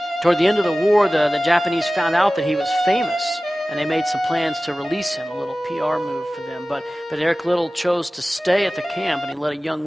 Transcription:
0.00 0.25 F5 medium
0.26 0.64 F5 medium
0.64 1.04 D#5 medium
1.04 1.82 F5 medium
1.81 2.20 D#5 medium
2.20 2.60 C#5 medium
2.60 3.02 F#5 medium
3.03 3.46 F5 medium
3.45 3.90 D#5 medium
3.91 4.38 F#5 medium
4.37 4.85 F5 medium
4.84 5.33 D#5 soft
5.32 6.31 B4 medium
6.33 7.86 A#4 soft
8.37 8.81 D#5 medium
8.84 9.31 F5 medium

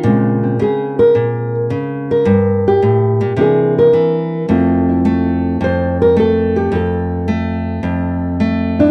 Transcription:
0.00 0.59 A#2 medium
0.00 0.61 F4 medium
0.04 0.58 C#3 medium
0.04 2.27 G#3 medium
0.04 0.43 C4 medium
0.43 3.38 C4 soft
0.59 1.15 C#3 medium
0.59 0.99 G#4 medium
0.99 1.54 A#4 medium
1.15 1.71 A#2 medium
1.70 2.24 C#3 medium
2.11 2.66 A#4 medium
2.25 2.82 G2 medium
2.68 3.39 G4 medium
2.82 3.21 A2 medium
3.21 3.36 A#2 medium
3.36 3.93 C3 medium
3.36 3.93 E3 soft
3.36 4.48 A#3 soft
3.36 4.48 D4 soft
3.41 3.78 G#4 medium
3.79 4.33 A#4 medium
3.93 4.49 E3 medium
4.49 5.60 F2 medium
4.49 5.05 A3 medium
4.49 8.00 C4 medium
4.49 4.89 E4 medium
4.49 5.64 F4 medium
4.89 6.56 E4 soft
5.05 6.16 A3 medium
5.61 6.71 F2 medium
5.61 6.01 C5 medium
6.02 6.18 A#4 medium
6.16 7.27 A3 medium
6.16 6.57 A4 medium
6.56 6.73 G4 medium
6.72 7.82 F2 medium
6.72 7.30 A4 medium
7.28 8.39 A3 medium
7.83 8.90 F2 medium
8.40 8.90 A3 medium
8.79 8.90 D4 medium
8.79 8.90 E4 medium

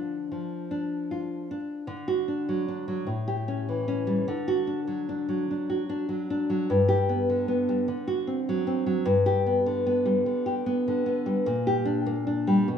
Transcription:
0.00 0.27 D3 medium
0.00 0.31 F3 soft
0.00 0.70 D4 medium
0.00 0.14 F4 medium
0.32 1.51 F3 soft
0.71 1.50 D4 medium
1.11 1.87 F4 soft
1.51 1.87 D4 medium
1.87 3.05 D3 medium
2.08 2.41 F#4 medium
2.28 2.67 D4 medium
2.49 2.87 F#3 medium
2.68 3.08 D4 medium
2.88 3.08 F#3 medium
3.07 4.22 A2 medium
3.28 3.59 G4 medium
3.48 3.87 C#4 medium
3.69 4.27 E3 medium
3.88 4.27 C#4 medium
4.07 4.26 G3 medium
4.28 5.45 D3 medium
4.48 4.79 F#4 medium
4.67 5.08 D4 medium
4.87 5.27 F#3 medium
5.09 5.49 D4 medium
5.29 6.08 F#3 medium
5.51 5.88 D4 soft
5.70 6.59 F#4 medium
5.89 6.29 D4 medium
6.09 6.48 F#3 medium
6.30 6.70 D4 medium
6.50 6.69 F#3 medium
6.70 7.85 G2 medium
6.88 7.21 G4 medium
7.09 7.47 B3 medium
7.30 7.87 D3 medium
7.48 7.88 B3 medium
7.69 7.88 G3 medium
7.88 9.02 D3 medium
8.07 8.39 F#4 medium
8.27 8.66 C4 medium
8.49 8.85 F#3 medium
8.67 9.06 C4 medium
8.86 9.06 F#3 medium
9.05 10.22 G2 medium
9.26 9.58 G4 medium
9.46 9.85 B3 medium
9.66 10.25 D3 medium
9.86 10.65 B3 medium
10.06 10.96 G3 medium
10.26 10.86 D3 medium
10.46 11.35 G4 medium
10.66 11.05 B3 medium
10.88 11.46 D3 medium
11.06 11.46 B3 medium
11.26 11.46 G3 medium
11.46 12.64 A#2 medium
11.67 11.99 G4 medium
11.85 12.26 D4 medium
12.06 12.68 A#3 medium
12.27 12.68 D4 medium
12.47 12.68 G3 medium
12.68 12.78 B2 medium

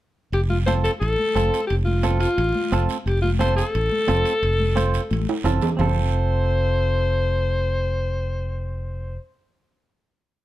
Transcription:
0.32 0.87 F1 medium
0.32 0.41 G4 medium
0.32 high conga soft
0.32 high timbale medium
0.32 long guiro medium
0.50 0.57 F4 medium
0.50 high conga medium
0.66 0.91 C4 medium
0.66 0.91 F4 medium
0.66 0.91 A4 medium
0.66 0.74 C5 medium
0.66 high conga medium
0.66 high timbale medium
0.66 short guiro medium
0.84 0.91 A4 medium
0.84 high timbale medium
0.84 short guiro medium
1.00 1.15 A1 medium
1.00 1.65 A4 loud
1.00 high conga soft
1.00 high timbale medium
1.00 long guiro medium
1.19 high conga medium
1.35 1.49 F1 medium
1.35 1.60 C4 medium
1.35 1.60 F4 medium
1.35 1.60 A4 medium
1.35 high conga medium
1.35 high timbale medium
1.35 short guiro medium
1.54 high timbale medium
1.54 short guiro medium
1.67 2.25 F1 medium
1.67 1.75 G4 medium
1.67 high conga soft
1.67 high timbale medium
1.67 long guiro medium
1.85 2.17 F4 medium
1.85 high conga medium
2.03 2.28 C4 medium
2.03 2.28 F4 medium
2.03 2.28 A4 medium
2.03 high conga medium
2.03 high timbale medium
2.03 short guiro medium
2.19 2.85 F4 loud
2.19 high timbale medium
2.19 short guiro medium
2.38 2.51 A1 medium
2.38 high conga soft
2.38 high timbale medium
2.38 long guiro medium
2.55 high conga medium
2.72 2.86 F1 loud
2.72 2.96 C4 medium
2.72 2.96 F4 medium
2.72 2.97 A4 medium
2.72 high conga medium
2.72 high timbale medium
2.72 short guiro medium
2.89 high timbale medium
2.89 short guiro medium
3.06 3.61 F1 medium
3.06 3.21 G4 medium
3.06 high conga soft
3.06 high timbale medium
3.06 long guiro medium
3.22 3.30 F4 medium
3.22 high conga medium
3.39 3.64 C4 medium
3.39 3.64 F4 medium
3.39 3.65 A4 medium
3.39 3.56 C5 medium
3.39 high conga medium
3.39 high timbale medium
3.39 short guiro medium
3.56 5.41 A4 loud
3.56 high timbale medium
3.56 short guiro medium
3.75 3.88 A1 medium
3.75 high conga soft
3.75 high timbale medium
3.75 long guiro medium
3.92 high conga medium
4.08 4.22 F1 loud
4.08 4.32 C4 medium
4.08 4.33 F4 medium
4.08 4.33 A4 medium
4.08 high conga medium
4.08 high timbale medium
4.08 short guiro medium
4.25 high timbale medium
4.25 short guiro medium
4.42 4.97 F1 medium
4.42 high conga soft
4.42 high timbale medium
4.42 long guiro medium
4.60 high conga medium
4.76 5.00 C4 medium
4.76 5.01 F4 medium
4.76 5.01 C5 medium
4.76 high conga medium
4.76 high timbale medium
4.76 short guiro medium
4.94 high timbale medium
4.94 short guiro medium
5.11 5.25 A1 medium
5.11 high conga medium
5.11 high timbale medium
5.11 long guiro medium
5.29 high timbale loud
5.44 5.58 F1 medium
5.44 5.69 C4 medium
5.44 5.69 F4 medium
5.44 5.69 A4 medium
5.44 low conga medium
5.44 high timbale medium
5.44 short guiro medium
5.61 low conga medium
5.61 low timbale medium
5.61 short guiro medium
5.77 9.17 F1 medium
5.77 9.15 C4 medium
5.77 9.17 F4 medium
5.77 9.18 C5 medium
5.77 low conga loud
5.77 low timbale loud
5.77 long guiro medium
5.81 9.19 A4 medium

